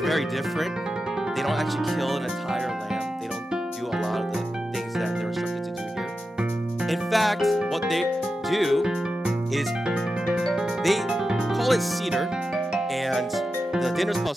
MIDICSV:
0, 0, Header, 1, 4, 480
1, 0, Start_track
1, 0, Tempo, 409277
1, 2200, Time_signature, 12, 3, 24, 8
1, 16742, End_track
2, 0, Start_track
2, 0, Title_t, "Balafon"
2, 0, Program_c, 0, 12
2, 26, Note_on_c, 0, 65, 71
2, 705, Note_off_c, 0, 65, 0
2, 8675, Note_on_c, 0, 68, 85
2, 9176, Note_on_c, 0, 70, 90
2, 9179, Note_off_c, 0, 68, 0
2, 9403, Note_on_c, 0, 72, 94
2, 9422, Note_off_c, 0, 70, 0
2, 10080, Note_off_c, 0, 72, 0
2, 10142, Note_on_c, 0, 68, 70
2, 10583, Note_off_c, 0, 68, 0
2, 11567, Note_on_c, 0, 70, 75
2, 12014, Note_off_c, 0, 70, 0
2, 12041, Note_on_c, 0, 72, 84
2, 12268, Note_on_c, 0, 74, 94
2, 12292, Note_off_c, 0, 72, 0
2, 13005, Note_on_c, 0, 77, 85
2, 13019, Note_off_c, 0, 74, 0
2, 13452, Note_off_c, 0, 77, 0
2, 14218, Note_on_c, 0, 77, 104
2, 14690, Note_on_c, 0, 75, 90
2, 14704, Note_off_c, 0, 77, 0
2, 14925, Note_on_c, 0, 77, 97
2, 14933, Note_off_c, 0, 75, 0
2, 15393, Note_on_c, 0, 75, 86
2, 15417, Note_off_c, 0, 77, 0
2, 15638, Note_on_c, 0, 74, 82
2, 15644, Note_off_c, 0, 75, 0
2, 15862, Note_off_c, 0, 74, 0
2, 15882, Note_on_c, 0, 72, 67
2, 16742, Note_off_c, 0, 72, 0
2, 16742, End_track
3, 0, Start_track
3, 0, Title_t, "Kora"
3, 0, Program_c, 1, 46
3, 0, Note_on_c, 1, 46, 77
3, 0, Note_on_c, 1, 65, 75
3, 0, Note_on_c, 1, 67, 56
3, 0, Note_on_c, 1, 68, 62
3, 0, Note_on_c, 1, 70, 68
3, 0, Note_on_c, 1, 72, 65
3, 0, Note_on_c, 1, 74, 61
3, 0, Note_on_c, 1, 77, 65
3, 42, Note_on_c, 1, 75, 67
3, 44, Note_on_c, 1, 53, 75
3, 135, Note_off_c, 1, 65, 0
3, 158, Note_off_c, 1, 74, 0
3, 162, Note_on_c, 1, 74, 59
3, 277, Note_off_c, 1, 75, 0
3, 281, Note_on_c, 1, 75, 61
3, 403, Note_off_c, 1, 74, 0
3, 408, Note_on_c, 1, 74, 63
3, 433, Note_off_c, 1, 68, 0
3, 508, Note_off_c, 1, 53, 0
3, 514, Note_off_c, 1, 72, 0
3, 519, Note_on_c, 1, 72, 64
3, 521, Note_on_c, 1, 53, 73
3, 645, Note_off_c, 1, 74, 0
3, 650, Note_on_c, 1, 74, 67
3, 718, Note_off_c, 1, 77, 0
3, 720, Note_off_c, 1, 75, 0
3, 733, Note_off_c, 1, 67, 0
3, 771, Note_off_c, 1, 72, 0
3, 775, Note_on_c, 1, 72, 68
3, 888, Note_off_c, 1, 70, 0
3, 893, Note_on_c, 1, 70, 65
3, 1007, Note_on_c, 1, 68, 74
3, 1118, Note_off_c, 1, 70, 0
3, 1123, Note_on_c, 1, 70, 66
3, 1243, Note_off_c, 1, 68, 0
3, 1245, Note_on_c, 1, 58, 68
3, 1248, Note_on_c, 1, 68, 62
3, 1369, Note_on_c, 1, 67, 68
3, 1487, Note_on_c, 1, 65, 66
3, 1602, Note_off_c, 1, 67, 0
3, 1606, Note_on_c, 1, 67, 66
3, 1677, Note_off_c, 1, 68, 0
3, 1717, Note_off_c, 1, 46, 0
3, 1726, Note_off_c, 1, 65, 0
3, 1730, Note_on_c, 1, 46, 67
3, 1731, Note_on_c, 1, 65, 66
3, 1845, Note_on_c, 1, 63, 72
3, 1916, Note_off_c, 1, 74, 0
3, 1962, Note_on_c, 1, 62, 61
3, 2080, Note_off_c, 1, 63, 0
3, 2085, Note_on_c, 1, 63, 65
3, 2168, Note_off_c, 1, 72, 0
3, 2183, Note_off_c, 1, 53, 0
3, 2197, Note_on_c, 1, 53, 78
3, 2259, Note_off_c, 1, 46, 0
3, 2444, Note_on_c, 1, 74, 61
3, 2514, Note_off_c, 1, 63, 0
3, 2616, Note_off_c, 1, 70, 0
3, 2677, Note_off_c, 1, 65, 0
3, 2682, Note_on_c, 1, 65, 70
3, 2913, Note_on_c, 1, 60, 83
3, 3154, Note_on_c, 1, 72, 65
3, 3263, Note_off_c, 1, 67, 0
3, 3397, Note_off_c, 1, 60, 0
3, 3402, Note_on_c, 1, 60, 73
3, 3508, Note_off_c, 1, 58, 0
3, 3744, Note_off_c, 1, 74, 0
3, 3878, Note_on_c, 1, 74, 66
3, 3932, Note_off_c, 1, 62, 0
3, 4117, Note_off_c, 1, 65, 0
3, 4122, Note_on_c, 1, 65, 67
3, 4124, Note_off_c, 1, 65, 0
3, 4124, Note_on_c, 1, 65, 74
3, 4547, Note_off_c, 1, 72, 0
3, 4586, Note_off_c, 1, 53, 0
3, 4599, Note_on_c, 1, 53, 72
3, 4601, Note_on_c, 1, 68, 60
3, 4849, Note_on_c, 1, 67, 58
3, 5093, Note_on_c, 1, 46, 72
3, 5147, Note_off_c, 1, 53, 0
3, 5178, Note_off_c, 1, 74, 0
3, 5326, Note_on_c, 1, 79, 64
3, 5397, Note_off_c, 1, 68, 0
3, 5513, Note_off_c, 1, 60, 0
3, 5568, Note_on_c, 1, 70, 64
3, 5803, Note_on_c, 1, 53, 81
3, 5899, Note_off_c, 1, 65, 0
3, 6042, Note_on_c, 1, 77, 58
3, 6275, Note_off_c, 1, 53, 0
3, 6289, Note_on_c, 1, 53, 73
3, 6419, Note_off_c, 1, 79, 0
3, 6505, Note_off_c, 1, 67, 0
3, 6772, Note_on_c, 1, 79, 64
3, 6998, Note_off_c, 1, 70, 0
3, 7002, Note_on_c, 1, 58, 65
3, 7003, Note_on_c, 1, 70, 61
3, 7213, Note_off_c, 1, 77, 0
3, 7471, Note_off_c, 1, 46, 0
3, 7484, Note_on_c, 1, 46, 77
3, 7486, Note_on_c, 1, 74, 60
3, 7864, Note_off_c, 1, 79, 0
3, 7958, Note_off_c, 1, 53, 0
3, 7972, Note_on_c, 1, 53, 84
3, 8032, Note_off_c, 1, 46, 0
3, 8207, Note_off_c, 1, 74, 0
3, 8212, Note_on_c, 1, 74, 65
3, 8451, Note_on_c, 1, 65, 65
3, 8496, Note_off_c, 1, 70, 0
3, 8684, Note_on_c, 1, 60, 85
3, 8688, Note_on_c, 1, 72, 69
3, 8922, Note_off_c, 1, 74, 0
3, 8927, Note_on_c, 1, 74, 67
3, 9171, Note_off_c, 1, 60, 0
3, 9176, Note_on_c, 1, 60, 81
3, 9264, Note_off_c, 1, 58, 0
3, 9652, Note_on_c, 1, 68, 70
3, 9890, Note_off_c, 1, 65, 0
3, 9893, Note_off_c, 1, 68, 0
3, 9895, Note_on_c, 1, 65, 73
3, 9898, Note_on_c, 1, 68, 65
3, 10081, Note_off_c, 1, 72, 0
3, 10226, Note_off_c, 1, 74, 0
3, 10358, Note_off_c, 1, 53, 0
3, 10371, Note_off_c, 1, 65, 0
3, 10371, Note_on_c, 1, 53, 81
3, 10375, Note_on_c, 1, 65, 64
3, 10614, Note_on_c, 1, 74, 67
3, 10849, Note_on_c, 1, 46, 84
3, 10910, Note_off_c, 1, 53, 0
3, 11209, Note_on_c, 1, 75, 77
3, 11280, Note_off_c, 1, 74, 0
3, 11287, Note_off_c, 1, 60, 0
3, 11329, Note_on_c, 1, 77, 73
3, 11434, Note_on_c, 1, 79, 70
3, 11505, Note_off_c, 1, 68, 0
3, 11554, Note_off_c, 1, 77, 0
3, 11559, Note_on_c, 1, 77, 74
3, 11561, Note_on_c, 1, 53, 88
3, 11680, Note_off_c, 1, 75, 0
3, 11684, Note_on_c, 1, 75, 67
3, 11805, Note_on_c, 1, 74, 65
3, 11920, Note_on_c, 1, 72, 63
3, 12034, Note_off_c, 1, 53, 0
3, 12043, Note_off_c, 1, 74, 0
3, 12047, Note_on_c, 1, 53, 77
3, 12048, Note_on_c, 1, 74, 67
3, 12118, Note_off_c, 1, 75, 0
3, 12150, Note_off_c, 1, 65, 0
3, 12159, Note_off_c, 1, 72, 0
3, 12163, Note_on_c, 1, 72, 73
3, 12287, Note_on_c, 1, 70, 66
3, 12404, Note_on_c, 1, 68, 70
3, 12474, Note_off_c, 1, 79, 0
3, 12517, Note_off_c, 1, 70, 0
3, 12522, Note_on_c, 1, 70, 73
3, 12632, Note_off_c, 1, 68, 0
3, 12637, Note_on_c, 1, 68, 70
3, 12730, Note_off_c, 1, 77, 0
3, 12757, Note_on_c, 1, 58, 79
3, 12758, Note_on_c, 1, 67, 66
3, 12882, Note_on_c, 1, 65, 64
3, 13000, Note_off_c, 1, 68, 0
3, 13004, Note_on_c, 1, 68, 75
3, 13075, Note_off_c, 1, 67, 0
3, 13124, Note_on_c, 1, 67, 65
3, 13234, Note_off_c, 1, 46, 0
3, 13241, Note_off_c, 1, 65, 0
3, 13246, Note_on_c, 1, 65, 70
3, 13247, Note_on_c, 1, 46, 74
3, 13347, Note_off_c, 1, 74, 0
3, 13353, Note_on_c, 1, 63, 75
3, 13475, Note_off_c, 1, 67, 0
3, 13480, Note_on_c, 1, 67, 71
3, 13551, Note_off_c, 1, 68, 0
3, 13556, Note_off_c, 1, 72, 0
3, 13597, Note_off_c, 1, 65, 0
3, 13601, Note_on_c, 1, 65, 77
3, 13710, Note_off_c, 1, 53, 0
3, 13724, Note_on_c, 1, 53, 80
3, 13784, Note_off_c, 1, 46, 0
3, 13965, Note_on_c, 1, 74, 72
3, 14014, Note_off_c, 1, 70, 0
3, 14035, Note_off_c, 1, 63, 0
3, 14201, Note_off_c, 1, 65, 0
3, 14205, Note_on_c, 1, 65, 70
3, 14447, Note_on_c, 1, 60, 80
3, 14451, Note_on_c, 1, 72, 69
3, 14685, Note_off_c, 1, 74, 0
3, 14690, Note_on_c, 1, 74, 58
3, 14921, Note_off_c, 1, 60, 0
3, 14926, Note_on_c, 1, 60, 82
3, 15019, Note_off_c, 1, 58, 0
3, 15137, Note_off_c, 1, 67, 0
3, 15394, Note_on_c, 1, 68, 67
3, 15630, Note_off_c, 1, 65, 0
3, 15634, Note_on_c, 1, 65, 71
3, 15844, Note_off_c, 1, 72, 0
3, 15989, Note_off_c, 1, 74, 0
3, 16092, Note_off_c, 1, 53, 0
3, 16104, Note_off_c, 1, 65, 0
3, 16106, Note_on_c, 1, 53, 78
3, 16109, Note_on_c, 1, 65, 65
3, 16360, Note_on_c, 1, 74, 66
3, 16594, Note_on_c, 1, 46, 80
3, 16656, Note_off_c, 1, 53, 0
3, 16742, Note_off_c, 1, 46, 0
3, 16742, Note_off_c, 1, 60, 0
3, 16742, Note_off_c, 1, 65, 0
3, 16742, Note_off_c, 1, 68, 0
3, 16742, Note_off_c, 1, 74, 0
3, 16742, End_track
4, 0, Start_track
4, 0, Title_t, "Drums"
4, 2199, Note_on_c, 9, 82, 70
4, 2316, Note_off_c, 9, 82, 0
4, 2446, Note_on_c, 9, 82, 21
4, 2563, Note_off_c, 9, 82, 0
4, 2679, Note_on_c, 9, 82, 74
4, 2796, Note_off_c, 9, 82, 0
4, 3042, Note_on_c, 9, 82, 52
4, 3160, Note_off_c, 9, 82, 0
4, 3284, Note_on_c, 9, 82, 18
4, 3401, Note_off_c, 9, 82, 0
4, 3523, Note_on_c, 9, 82, 47
4, 3640, Note_off_c, 9, 82, 0
4, 3767, Note_on_c, 9, 82, 23
4, 3885, Note_off_c, 9, 82, 0
4, 3885, Note_on_c, 9, 82, 58
4, 4002, Note_off_c, 9, 82, 0
4, 4369, Note_on_c, 9, 82, 60
4, 4486, Note_off_c, 9, 82, 0
4, 4725, Note_on_c, 9, 82, 51
4, 4842, Note_off_c, 9, 82, 0
4, 5088, Note_on_c, 9, 82, 63
4, 5205, Note_off_c, 9, 82, 0
4, 5213, Note_on_c, 9, 82, 19
4, 5330, Note_off_c, 9, 82, 0
4, 5565, Note_on_c, 9, 82, 64
4, 5682, Note_off_c, 9, 82, 0
4, 5926, Note_on_c, 9, 82, 43
4, 6044, Note_off_c, 9, 82, 0
4, 6049, Note_on_c, 9, 82, 19
4, 6166, Note_off_c, 9, 82, 0
4, 6405, Note_on_c, 9, 82, 48
4, 6522, Note_off_c, 9, 82, 0
4, 6768, Note_on_c, 9, 82, 61
4, 6885, Note_off_c, 9, 82, 0
4, 6894, Note_on_c, 9, 82, 20
4, 7011, Note_off_c, 9, 82, 0
4, 7128, Note_on_c, 9, 82, 18
4, 7246, Note_off_c, 9, 82, 0
4, 7248, Note_on_c, 9, 82, 58
4, 7366, Note_off_c, 9, 82, 0
4, 7482, Note_on_c, 9, 82, 18
4, 7599, Note_off_c, 9, 82, 0
4, 7610, Note_on_c, 9, 82, 50
4, 7728, Note_off_c, 9, 82, 0
4, 7845, Note_on_c, 9, 82, 20
4, 7960, Note_off_c, 9, 82, 0
4, 7960, Note_on_c, 9, 82, 60
4, 8077, Note_off_c, 9, 82, 0
4, 8201, Note_on_c, 9, 82, 19
4, 8319, Note_off_c, 9, 82, 0
4, 8443, Note_on_c, 9, 82, 67
4, 8561, Note_off_c, 9, 82, 0
4, 8806, Note_on_c, 9, 82, 49
4, 8923, Note_off_c, 9, 82, 0
4, 9041, Note_on_c, 9, 82, 19
4, 9159, Note_off_c, 9, 82, 0
4, 9292, Note_on_c, 9, 82, 45
4, 9409, Note_off_c, 9, 82, 0
4, 9528, Note_on_c, 9, 82, 20
4, 9645, Note_off_c, 9, 82, 0
4, 9648, Note_on_c, 9, 82, 62
4, 9765, Note_off_c, 9, 82, 0
4, 10130, Note_on_c, 9, 82, 58
4, 10247, Note_off_c, 9, 82, 0
4, 10496, Note_on_c, 9, 82, 52
4, 10613, Note_off_c, 9, 82, 0
4, 10852, Note_on_c, 9, 82, 66
4, 10969, Note_off_c, 9, 82, 0
4, 11090, Note_on_c, 9, 82, 20
4, 11207, Note_off_c, 9, 82, 0
4, 11333, Note_on_c, 9, 82, 71
4, 11450, Note_off_c, 9, 82, 0
4, 11692, Note_on_c, 9, 82, 47
4, 11810, Note_off_c, 9, 82, 0
4, 11927, Note_on_c, 9, 82, 19
4, 12044, Note_off_c, 9, 82, 0
4, 12169, Note_on_c, 9, 82, 48
4, 12286, Note_off_c, 9, 82, 0
4, 12412, Note_on_c, 9, 82, 19
4, 12529, Note_off_c, 9, 82, 0
4, 12532, Note_on_c, 9, 82, 55
4, 12649, Note_off_c, 9, 82, 0
4, 13008, Note_on_c, 9, 82, 53
4, 13125, Note_off_c, 9, 82, 0
4, 13370, Note_on_c, 9, 82, 44
4, 13487, Note_off_c, 9, 82, 0
4, 13727, Note_on_c, 9, 82, 54
4, 13844, Note_off_c, 9, 82, 0
4, 13972, Note_on_c, 9, 82, 18
4, 14089, Note_off_c, 9, 82, 0
4, 14206, Note_on_c, 9, 82, 57
4, 14323, Note_off_c, 9, 82, 0
4, 14566, Note_on_c, 9, 82, 44
4, 14684, Note_off_c, 9, 82, 0
4, 14811, Note_on_c, 9, 82, 16
4, 14928, Note_off_c, 9, 82, 0
4, 15283, Note_on_c, 9, 82, 21
4, 15400, Note_off_c, 9, 82, 0
4, 15400, Note_on_c, 9, 82, 58
4, 15517, Note_off_c, 9, 82, 0
4, 15877, Note_on_c, 9, 82, 58
4, 15994, Note_off_c, 9, 82, 0
4, 16237, Note_on_c, 9, 82, 54
4, 16354, Note_off_c, 9, 82, 0
4, 16592, Note_on_c, 9, 82, 69
4, 16709, Note_off_c, 9, 82, 0
4, 16742, End_track
0, 0, End_of_file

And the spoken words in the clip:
very different. They don't actually kill an entire lamb, they don't do a lot of the things that they're instructed to do here. In fact, what they do is they call it seder, and the dinner's called